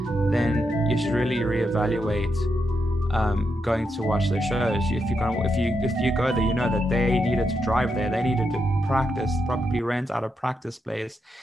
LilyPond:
<<
  \new Staff \with { instrumentName = "Pipe organ" } { \time 3/4 \key e \minor \tempo 4 = 92 << { b'8 c''16 d''16 e''8 d''16 c''16 b'4 | g'2~ g'8 r8 | e''8 fis''16 g''16 a''8 g''16 fis''16 e''4 | dis''8 b''8 a''8 g''16 fis''16 e''4 |
fis''4 g''2 | } \\ { d'2 dis'4 | e'8 fis'8 e'8 g'16 fis'16 e'8 d'16 c'16 | g2 fis8 gis16 ais16 | b8 a8 fis4 g16 a16 b16 g16 |
b8 c'16 d'16 e'8 d'16 c'16 b4 | } >> }
  \new Staff \with { instrumentName = "Pipe organ" } { \clef bass \time 3/4 \key e \minor <g,, g,>8 <d, d>8 <a,, a,>8 <c, c>8 <b,, b,>8 <a,, a,>8 | <e,, e,>2~ <e,, e,>8 r8 | <g,, g,>8 <fis,, fis,>8 <e,, e,>8 <d,, d,>8 <e,, e,>8 <cis,, cis,>8 | <dis,, dis,>8 <e,, e,>8 <fis,, fis,>4 <e,, e,>8 <d,, d,>8 |
<b,, b,>8 <a,, a,>8 <g,, g,>8 <fis,, fis,>8 <e,, e,>8 <g,, g,>8 | }
>>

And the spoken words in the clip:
then you should really reevaluate um, going to watch their shows. If you're gonna, if you if you go there, you know that they needed to drive there, they needed to practice, probably rent out a practice place,